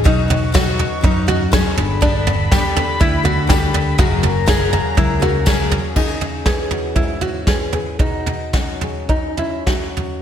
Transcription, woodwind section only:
X:1
M:4/4
L:1/8
Q:1/4=122
K:B
V:1 name="Woodwind section"
[Bdfc']6- [Bdfc'] [=A=d=gb]- | [=A=d=gb]8 | [Gcfa]8 | z8 |
z8 |]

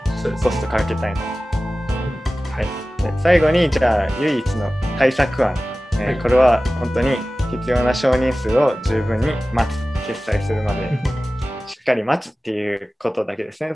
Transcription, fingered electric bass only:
X:1
M:4/4
L:1/16
Q:1/4=82
K:G
V:1 name="Fingered electric bass" clef=bass
A,,,2 C,,2 E,,2 z2 A,,,2 B,,, z C,,2 z2 | G,,,2 B,,,2 D,,2 z2 G,,,2 A,,, z B,,,2 z2 | A,,,2 C,,2 E,,2 z2 A,,,2 B,,, z C,,2 z2 | G,,,2 B,,,2 D,,2 z2 G,,,2 A,,, z B,,,2 z2 |]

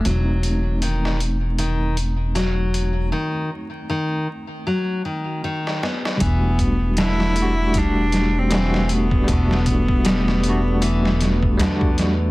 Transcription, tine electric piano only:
X:1
M:4/4
L:1/8
Q:"Swing 16ths" 1/4=78
K:Em
V:1 name="Tine electric piano"
[A,C^D]8 | z8 | [G,A,DF]3 [G,A,DF]3 [G,A,DF]2 | [G,A,DF]3 [G,A,DF]3 [G,A,DF]2 |]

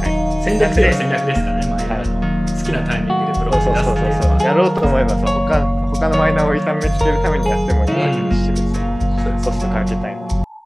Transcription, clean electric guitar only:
X:1
M:4/4
L:1/8
Q:"Swing 16ths" 1/4=69
K:Gb
V:1 name="Clean electric guitar"
E3 z4 G | A2 B2 d2 d2 | B A F4- F z |]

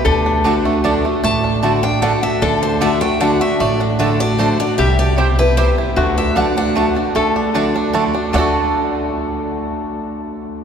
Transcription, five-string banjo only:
X:1
M:3/4
L:1/8
Q:1/4=152
K:Dmix
V:1 name="Five-string banjo"
D D D A, D A, | A, D A, D D D | D D D A, D A, | A, D A, D D D |
G,2 G E G E | A, D D D A, D | A, D D D A, D | [A,DFA]6- |
[A,DFA]6 |]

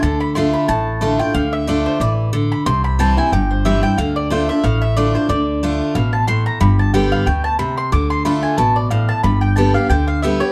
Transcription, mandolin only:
X:1
M:4/4
L:1/8
Q:"Swing" 1/4=182
K:Ddor
V:1 name="Mandolin"
a b c' b a3 g | f e d c d z2 b | c' b a ^g =g c e g | f d c e f e d c |
d3 z f a c' _b | b a g f g a b c' | d' c' b ^g a d f a | b g a f g f e ^c |]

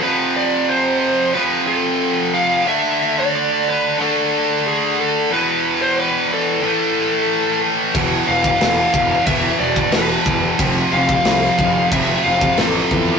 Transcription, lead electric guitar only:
X:1
M:4/4
L:1/16
Q:1/4=91
K:none
V:1 name="Lead electric guitar"
B2 d2 c4 B2 A4 f2 | e3 d3 B2 A4 ^G2 A2 | B3 c B2 A8 z2 | z2 f6 e2 d2 B3 z |
z2 f6 e2 f2 A4 |]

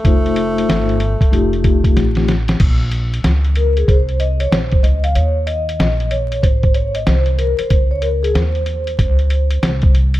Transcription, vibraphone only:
X:1
M:4/4
L:1/16
Q:"Swing 16ths" 1/4=94
K:Bbdor
V:1 name="Vibraphone"
[=A,EFc]6 z2 [A,EFG]6 z2 | z6 B A c2 e d c2 e f | d2 e4 d2 c2 d e c2 B c- | c d B A c8- c2 z2 |]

